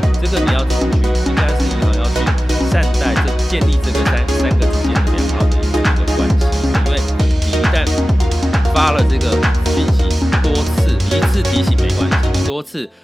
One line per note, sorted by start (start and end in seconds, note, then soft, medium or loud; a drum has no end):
0.00 3.58 B2 medium
0.00 3.58 D#3 medium
0.00 3.57 F#3 medium
0.00 7.16 D#4 medium
0.00 0.32 D#4 medium
0.00 0.32 F#4 medium
0.00 3.58 F#4 medium
0.00 0.32 B4 medium
0.00 0.32 D#5 loud
0.00 kick loud
0.00 closed hi-hat medium
0.14 0.22 B1 medium
0.14 closed hi-hat medium
0.25 0.34 B1 loud
0.25 open hi-hat loud
0.37 0.45 B1 medium
0.37 0.66 D#4 medium
0.37 0.66 F#4 medium
0.37 0.66 B4 medium
0.37 0.66 D#5 medium
0.37 closed hi-hat medium
0.48 kick loud
0.48 clap loud
0.48 closed hi-hat medium
0.59 0.67 B1 medium
0.59 closed hi-hat medium
0.70 0.78 B1 loud
0.70 0.99 D#4 medium
0.70 0.99 F#4 medium
0.70 0.99 B4 medium
0.70 0.99 D#5 loud
0.70 open hi-hat loud
0.81 0.89 B1 medium
0.81 closed hi-hat medium
0.81 high conga medium
0.93 kick loud
0.93 closed hi-hat medium
1.04 1.12 B1 medium
1.04 1.42 F#4 medium
1.04 1.42 B4 medium
1.04 1.42 D#5 medium
1.04 1.42 F#5 loud
1.04 closed hi-hat medium
1.15 1.23 B1 loud
1.15 open hi-hat loud
1.26 1.34 B1 medium
1.26 closed hi-hat medium
1.26 high conga medium
1.37 kick loud
1.37 clap loud
1.37 closed hi-hat medium
1.49 1.57 B1 medium
1.49 1.78 F#4 medium
1.49 1.78 B4 medium
1.49 1.78 D#5 medium
1.49 1.78 F#5 medium
1.49 closed hi-hat medium
1.60 1.68 B1 medium
1.60 open hi-hat loud
1.60 high conga medium
1.71 1.79 B1 medium
1.71 closed hi-hat medium
1.82 2.11 D#4 medium
1.82 2.11 F#4 medium
1.82 2.11 B4 medium
1.82 2.11 D#5 loud
1.82 kick loud
1.82 closed hi-hat medium
1.93 2.01 B1 medium
1.93 closed hi-hat medium
2.05 2.13 B1 loud
2.05 open hi-hat loud
2.16 2.24 B1 loud
2.16 2.45 D#4 medium
2.16 2.45 F#4 medium
2.16 2.45 B4 medium
2.16 2.45 D#5 medium
2.16 closed hi-hat medium
2.27 kick loud
2.27 clap loud
2.27 closed hi-hat medium
2.38 2.46 B1 medium
2.38 closed hi-hat medium
2.49 2.57 B1 loud
2.49 2.78 D#4 medium
2.49 2.78 F#4 medium
2.49 2.78 B4 medium
2.49 2.78 D#5 loud
2.49 open hi-hat loud
2.60 2.69 B1 medium
2.60 open hi-hat medium
2.60 high conga medium
2.72 kick loud
2.72 closed hi-hat medium
2.83 2.91 B1 medium
2.83 3.22 F#4 medium
2.83 3.22 B4 medium
2.83 3.22 D#5 medium
2.83 3.22 F#5 loud
2.83 closed hi-hat medium
2.94 3.02 B1 loud
2.94 open hi-hat loud
3.05 3.13 B1 medium
3.05 open hi-hat medium
3.05 high conga medium
3.16 kick loud
3.16 clap loud
3.16 closed hi-hat medium
3.28 3.36 B1 medium
3.28 3.57 F#4 medium
3.28 3.57 B4 medium
3.28 3.57 D#5 medium
3.28 3.57 F#5 medium
3.28 closed hi-hat medium
3.39 3.47 B1 loud
3.39 open hi-hat loud
3.50 3.58 B1 loud
3.50 closed hi-hat medium
3.61 7.16 C#3 medium
3.61 7.16 F3 medium
3.61 7.16 G#3 medium
3.61 3.90 C#4 medium
3.61 3.90 F4 medium
3.61 7.16 F4 loud
3.61 3.90 G#4 medium
3.61 3.90 C#5 loud
3.61 kick loud
3.61 closed hi-hat medium
3.72 3.81 C#2 medium
3.72 closed hi-hat medium
3.84 3.92 C#2 loud
3.84 open hi-hat loud
3.95 4.03 C#2 medium
3.95 4.24 C#4 medium
3.95 4.24 F4 medium
3.95 4.24 G#4 medium
3.95 4.24 C#5 medium
3.95 closed hi-hat medium
4.06 kick loud
4.06 clap loud
4.06 closed hi-hat medium
4.17 4.25 C#2 medium
4.17 closed hi-hat medium
4.28 4.37 C#2 loud
4.28 4.57 C#4 medium
4.28 4.57 F4 medium
4.28 4.57 G#4 medium
4.28 4.57 C#5 medium
4.28 open hi-hat loud
4.40 4.48 C#2 medium
4.40 closed hi-hat medium
4.40 high conga medium
4.51 kick loud
4.51 closed hi-hat medium
4.62 4.70 C#2 medium
4.62 5.01 D#4 medium
4.62 5.01 F4 medium
4.62 5.01 G#4 medium
4.62 5.01 D#5 loud
4.62 closed hi-hat medium
4.73 4.81 C#2 loud
4.73 open hi-hat loud
4.84 4.93 C#2 medium
4.84 closed hi-hat medium
4.84 high conga medium
4.96 kick loud
4.96 clap loud
4.96 closed hi-hat medium
5.07 5.15 C#2 medium
5.07 5.36 D#4 medium
5.07 5.36 F4 medium
5.07 5.36 G#4 medium
5.07 5.36 D#5 loud
5.07 closed hi-hat medium
5.18 5.26 C#2 loud
5.18 open hi-hat loud
5.18 high conga medium
5.29 5.37 C#2 medium
5.29 closed hi-hat medium
5.40 5.69 D#4 medium
5.40 5.69 F4 medium
5.40 5.69 G#4 medium
5.40 5.69 D#5 loud
5.40 kick loud
5.40 closed hi-hat medium
5.52 5.60 C#2 medium
5.52 closed hi-hat medium
5.63 5.71 C#2 loud
5.63 open hi-hat loud
5.74 5.82 C#2 medium
5.74 6.03 D#4 medium
5.74 6.03 F4 medium
5.74 6.03 G#4 medium
5.74 6.03 D#5 loud
5.74 closed hi-hat medium
5.85 kick loud
5.85 clap loud
5.85 closed hi-hat medium
5.96 6.04 C#2 medium
5.96 closed hi-hat medium
6.08 6.16 C#2 loud
6.08 6.37 D#4 medium
6.08 6.37 F4 medium
6.08 6.37 G#4 medium
6.08 6.37 D#5 medium
6.08 open hi-hat loud
6.19 6.27 C#2 loud
6.19 open hi-hat medium
6.19 high conga medium
6.30 kick loud
6.30 closed hi-hat medium
6.41 6.49 C#2 medium
6.41 6.80 F4 medium
6.41 6.80 G#4 medium
6.41 6.80 C#5 medium
6.41 6.80 F5 loud
6.41 closed hi-hat medium
6.52 6.60 C#2 loud
6.52 open hi-hat loud
6.64 6.72 C#2 medium
6.64 open hi-hat medium
6.64 high conga medium
6.75 kick loud
6.75 clap loud
6.75 closed hi-hat medium
6.86 6.94 C#2 medium
6.86 7.15 F4 medium
6.86 7.15 G#4 medium
6.86 7.15 C#5 medium
6.86 7.15 F5 loud
6.86 closed hi-hat medium
6.97 7.05 C#2 loud
6.97 open hi-hat loud
7.08 7.16 C#2 medium
7.08 closed hi-hat medium
7.19 12.50 A#2 medium
7.19 10.74 D#3 medium
7.19 12.50 F#3 medium
7.19 7.48 D#4 medium
7.19 10.74 D#4 medium
7.19 7.48 F#4 medium
7.19 7.48 A#4 medium
7.19 7.48 D#5 loud
7.19 kick loud
7.19 closed hi-hat medium
7.19 crash medium
7.31 7.39 D#2 medium
7.31 closed hi-hat medium
7.42 7.50 D#2 loud
7.42 open hi-hat loud
7.42 ride medium
7.53 7.61 D#2 loud
7.53 7.82 D#4 medium
7.53 7.82 F#4 medium
7.53 7.82 A#4 medium
7.53 7.82 D#5 medium
7.53 closed hi-hat medium
7.64 kick loud
7.64 clap loud
7.64 closed hi-hat medium
7.75 7.84 D#2 medium
7.75 closed hi-hat medium
7.87 7.95 D#2 medium
7.87 8.16 D#4 medium
7.87 8.16 F#4 medium
7.87 8.16 A#4 medium
7.87 8.16 D#5 medium
7.87 open hi-hat loud
7.87 ride medium
7.98 8.06 D#2 medium
7.98 closed hi-hat medium
7.98 high conga medium
8.09 kick loud
8.09 closed hi-hat medium
8.20 8.28 D#2 medium
8.20 8.59 F4 medium
8.20 8.59 F#4 medium
8.20 8.59 A#4 medium
8.20 8.59 F5 loud
8.20 closed hi-hat medium
8.31 8.40 D#2 loud
8.31 open hi-hat loud
8.31 ride medium
8.43 8.51 D#2 medium
8.43 closed hi-hat medium
8.43 high conga medium
8.54 kick loud
8.54 clap loud
8.54 closed hi-hat medium
8.65 8.73 D#2 medium
8.65 8.94 F4 medium
8.65 8.94 F#4 medium
8.65 8.94 A#4 medium
8.65 8.94 F5 medium
8.65 closed hi-hat medium
8.76 8.84 D#2 loud
8.76 open hi-hat loud
8.76 ride medium
8.76 high conga medium
8.87 8.95 D#2 medium
8.87 closed hi-hat medium
8.99 9.28 A#3 medium
8.99 9.28 D#4 medium
8.99 9.28 F#4 medium
8.99 9.28 A#4 loud
8.99 kick loud
8.99 closed hi-hat medium
9.10 9.18 D#2 medium
9.10 closed hi-hat medium
9.21 9.29 D#2 loud
9.21 open hi-hat loud
9.21 ride medium
9.32 9.40 D#2 medium
9.32 9.61 A#3 medium
9.32 9.61 D#4 medium
9.32 9.61 F#4 medium
9.32 9.61 A#4 loud
9.32 closed hi-hat medium
9.43 kick loud
9.43 clap loud
9.43 closed hi-hat medium
9.55 9.63 D#2 medium
9.55 closed hi-hat medium
9.66 9.74 D#2 medium
9.66 9.95 A#3 medium
9.66 9.95 D#4 medium
9.66 9.95 F#4 medium
9.66 9.95 A#4 medium
9.66 open hi-hat loud
9.66 ride medium
9.77 9.85 D#2 medium
9.77 open hi-hat medium
9.77 high conga medium
9.88 kick loud
9.88 closed hi-hat medium
9.99 10.07 D#2 medium
9.99 10.38 A#3 medium
9.99 10.38 D#4 medium
9.99 10.38 F#4 medium
9.99 10.38 A#4 loud
9.99 closed hi-hat medium
10.11 10.19 D#2 loud
10.11 open hi-hat loud
10.11 ride medium
10.22 10.30 D#2 loud
10.22 open hi-hat medium
10.22 high conga medium
10.33 kick loud
10.33 clap loud
10.33 closed hi-hat medium
10.44 10.52 D#2 medium
10.44 10.73 A#3 medium
10.44 10.73 D#4 medium
10.44 10.73 F#4 medium
10.44 10.73 A#4 loud
10.44 closed hi-hat medium
10.55 10.63 D#2 medium
10.55 open hi-hat loud
10.55 ride medium
10.66 10.75 D#2 medium
10.66 closed hi-hat medium
10.78 12.50 C#3 medium
10.78 12.50 C#4 medium
10.78 11.07 C#4 medium
10.78 11.07 F#4 medium
10.78 11.07 A#4 medium
10.78 11.07 C#5 loud
10.78 kick loud
10.78 closed hi-hat medium
10.89 10.97 F#2 medium
10.89 closed hi-hat medium
11.00 11.08 F#2 loud
11.00 open hi-hat loud
11.00 ride medium
11.11 11.19 F#2 medium
11.11 11.40 C#4 medium
11.11 11.40 F#4 medium
11.11 11.40 A#4 medium
11.11 11.40 C#5 loud
11.11 closed hi-hat medium
11.22 kick loud
11.22 clap loud
11.22 closed hi-hat medium
11.34 11.42 F#2 medium
11.34 closed hi-hat medium
11.45 11.53 F#2 loud
11.45 11.74 C#4 medium
11.45 11.74 F#4 medium
11.45 11.74 A#4 medium
11.45 11.74 C#5 loud
11.45 open hi-hat loud
11.45 ride medium
11.56 11.64 F#2 loud
11.56 closed hi-hat medium
11.56 high conga medium
11.67 kick loud
11.67 closed hi-hat medium
11.78 11.87 F#2 medium
11.78 12.17 D#4 medium
11.78 12.17 F#4 medium
11.78 12.17 A#4 medium
11.78 12.17 D#5 medium
11.78 closed hi-hat medium
11.90 11.98 F#2 loud
11.90 open hi-hat loud
11.90 ride medium
12.01 12.09 F#2 loud
12.01 closed hi-hat medium
12.01 high conga medium
12.12 kick loud
12.12 clap loud
12.12 closed hi-hat medium
12.23 12.31 F#2 medium
12.23 12.50 D#4 medium
12.23 12.50 F#4 medium
12.23 12.50 A#4 medium
12.23 12.50 D#5 loud
12.23 closed hi-hat medium
12.34 12.42 F#2 loud
12.34 open hi-hat loud
12.34 ride medium
12.34 high conga medium
12.46 12.50 F#2 medium
12.46 closed hi-hat medium